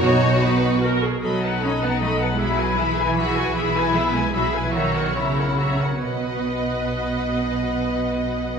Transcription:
<<
  \new Staff \with { instrumentName = "Violin section" } { \time 3/4 \key b \major \tempo 4 = 149 cis''4 b'4 r4 | b''8 a''8 b''8 a''8 b''8 a''8 | b''8 gis''8 b''8 gis''8 b''8 gis''8 | b''8 gis''8 b''8 gis''8 b''8 gis''8 |
ais''8 fis''8 ais''8 fis''8 ais''8 fis''8 | fis''2.~ | fis''2. | }
  \new Staff \with { instrumentName = "Viola section" } { \time 3/4 \key b \major <dis' fis'>4 dis'4 ais'8 gis'8 | <a' dis''>8 <b' fis''>8 <a' dis''>8 <b' fis''>8 <a' dis''>8 <b' fis''>8 | <gis' e''>8 <b' gis''>8 <gis' e''>8 <b' gis''>8 <gis' e''>8 <b' gis''>8 | <gis' e''>8 <b' gis''>8 <gis' e''>8 <b' gis''>8 <gis' e''>8 <b' gis''>8 |
<cis'' e''>8 <ais' cis''>8 <cis'' e''>8 <ais' cis''>8 <cis'' e''>8 <ais' cis''>8 | b'2.~ | b'2. | }
  \new Staff \with { instrumentName = "Violin section" } { \time 3/4 \key b \major fis'2~ fis'8 r8 | dis'2. | e'2 fis'4 | e'2 e'4 |
fis'4 e'4 fis'8 r8 | dis''2.~ | dis''2. | }
  \new Staff \with { instrumentName = "Cello section" } { \clef bass \time 3/4 \key b \major b,2~ b,8 r8 | fis4 cis'8 b8 a8. gis16 | fis4 e2 | e4 b8 gis8 fis8. e16 |
dis4 cis2 | b,2.~ | b,2. | }
  \new Staff \with { instrumentName = "Double bass section" } { \clef bass \time 3/4 \key b \major b,,2~ b,,8 r8 | b,,2.~ | b,,2. | b,,2.~ |
b,,2~ b,,8 r8 | b,,2.~ | b,,2. | }
>>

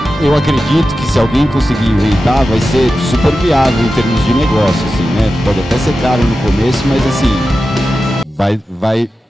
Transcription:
<<
  \new Staff \with { instrumentName = "Lead electric guitar" } { \time 4/4 \key f \lydian \tempo 4 = 117 c''2. r4 | r4. d''8 e''4 f''8 c''8~ | c''4 r2. | r4. d''4 e''4 e''8 | }
  \new Staff \with { instrumentName = "Overdriven electric guitar" } { \time 4/4 \key f \lydian r1 | <f a c' f'>8 <f a c' f'>8 <f a c' f'>8 <f a c' f'>8 <f a c' f'>8 <f a c' f'>8 <f a c' f'>8 <f a c' f'>8 | <f a c' f'>8 <f a c' f'>8 <f a c' f'>8 <f a c' f'>8 <f a c' f'>8 <f a c' f'>8 <f a c' f'>8 <f a c' f'>8 | <c e g c' e'>8 <c e g c' e'>8 <c e g c' e'>8 <c e g c' e'>8 <c e g c' e'>8 <c e g c' e'>8 <c e g c' e'>8 <c e g c' e'>8 | }
  \new Staff \with { instrumentName = "Clean electric guitar" } { \clef bass \time 4/4 \key f \lydian <g, d g c' d' g'>8 <g c' d' g'>8 <g c' d' g'>8 <g, d g c' d' g'>8 <g c' d' g'>8 <g c' d' g'>8 <g, d g c' d' g'>8 <g c' d' g'>8 | <f, c f>8 <f, c>8 <f, c>8 <f, c f>8 <f, c>8 <f, c>8 <f, c f>8 <f, c>8 | <f, c f>8 <f, c>8 <f, c>8 <f, c f>8 <f, c>8 <f, c>8 <f, c f>8 <f, c>8 | <c e g>8 <c e>8 <c e>8 <c e g>8 <c e>8 <c e>8 <c e g>8 <c e>8 | }
  \new Staff \with { instrumentName = "Fingered electric bass" } { \clef bass \time 4/4 \key f \lydian g,,4. g,,8 g,,4. g,,8 | f,,8 f,,4 f,8 f,8 f,,4. | f,,8 a,,4 c,8 c,8 f,,4. | c,8 c,4 c8 c8 c,4. | }
  \new DrumStaff \with { instrumentName = "Drums" } \drummode { \time 4/4 <hho bd>4 <hho sn>8 bd8 bd8 bd8 bd16 sn16 bd16 sn16 | <hho bd>8 <hho bd>8 <hho sn>8 <hho bd>8 <hho bd>8 <hho bd>8 <hho sn>8 hho8 | <hho bd>8 <hho bd>8 <hho sn>8 <hho bd>8 <hho bd>16 sn16 <hho bd>8 <hho sn>8 hho16 sn16 | <hho bd>8 <hho bd>8 <hho sn>8 <hho bd>8 <hho bd>16 sn16 <hho bd>8 <hho sn>8 hho16 sn16 | }
>>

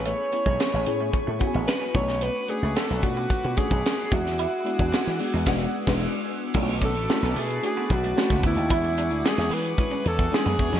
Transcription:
<<
  \new Staff \with { instrumentName = "Analog synth pad" } { \time 4/4 \key b \dorian \tempo 4 = 111 << { <a gis'' cis'''>2.~ <a gis'' cis'''>8 <b' fis'' d'''>8~ | <b' fis'' d'''>2.~ <b' fis'' d'''>8 <gis' fis'' e'''>8~ | <gis' fis'' e'''>1 | <b' a'' d'''>1 |
<gis' fis'' d'''>1 | } \\ { b''2.~ b''8 r8 | r1 | r1 | cis'''1~ |
cis'''1 | } >> }
  \new Staff \with { instrumentName = "Alto saxophone" } { \time 4/4 \key b \dorian cis''2~ cis''8 r8 b'8 cis''8 | b'8 gis'8 a'8 fis'4 gis'4 fis'8~ | fis'2. r4 | r8 a'4 gis'8 gis'8 fis'4 e'8~ |
e'4 gis'8 b'4 a'8 gis'4 | }
  \new Staff \with { instrumentName = "FM electric piano" } { \time 4/4 \key b \dorian <b cis' e' gis'>8 <b cis' e' gis'>4 <b cis' e' gis'>4 <b cis' e' fis' gis'>4 <a cis' d' fis'>8~ | <a cis' d' fis'>8 <a cis' d' fis'>4 <a cis' d' eis' fis'>4 <a cis' d' fis'>4 <gis b d' fis'>8~ | <gis b d' fis'>8 <gis b d' e'>4 <gis b d' fis'>8 <gis b d' fis'>8 r16 <gis b d' fis'>8 r8. | <a cis' d' eis' fis'>4 <a cis' d' e'>4 <a cis' d' fis'>4 <a cis' d' fis'>4 |
<gis cis' d' fis'>4 <g gis cis' d' fis'>4 <gis cis' d' e'>4 <gis cis' d' e'>4 | }
  \new Staff \with { instrumentName = "Clean electric guitar" } { \time 4/4 \key b \dorian a16 r8 gis16 b16 r8 a16 r16 a16 r16 b16 r16 cis'16 r16 cis'16 | b16 r8 a16 cis'16 r8 b16 r16 b16 r16 cis'16 r8 gis16 r16 | e'16 r8 d'16 b16 r8 gis16 r2 | b16 r16 cis'16 r8 b16 a16 r8 b16 r16 a16 r16 a16 b16 r16 |
e'16 r16 d'16 r8 cis'16 b16 r8 cis'16 r16 b16 r16 b16 r16 cis'16 | }
  \new Staff \with { instrumentName = "Slap bass" } { \clef bass \time 4/4 \key b \dorian a,,16 r8 b,,16 r16 a,,16 a,8 r16 a,16 r16 a,,16 r8 b,,8~ | b,,16 r8 cis,16 r16 b,,16 b,8 r16 b,16 r16 b,,16 r8 e,8~ | e,16 r8 e,16 r16 e16 r16 e,16 e,,8 r16 e,,8 r8. | b,,8. a,,16 r16 b,,16 b,8 r8 b,,8 r16 cis,16 d,16 dis,16 |
e,8. d,16 r16 e,16 e8 r8 e,8 r16 fis,16 e,16 eis,16 | }
  \new DrumStaff \with { instrumentName = "Drums" } \drummode { \time 4/4 hh8 hh16 bd16 <hh sn>8 hh8 <hh bd>8 <hh bd>8 <hh sn>8 <hh bd>16 sn16 | hh8 hh8 <hh sn>8 <hh bd>8 <hh bd>8 <hh bd>16 bd16 <hh sn>8 <hh bd>16 sn16 | hh8 hh16 bd16 <hh sn>16 sn16 hho8 <cymc bd sn>8. <cymc bd sn>16 r4 | <cymc bd>16 hh16 <hh bd>16 hh16 sn16 <hh sn>16 hho16 hh16 hh8 <hh bd>16 hh16 sn16 bd16 <hho bd>16 hh16 |
<hh bd>16 hh16 hh16 hh16 sn16 <hh sn>16 hho16 hh16 <hh bd>16 hh16 hh16 <hh bd>16 sn16 hh16 <hho bd>16 <hh sn>16 | }
>>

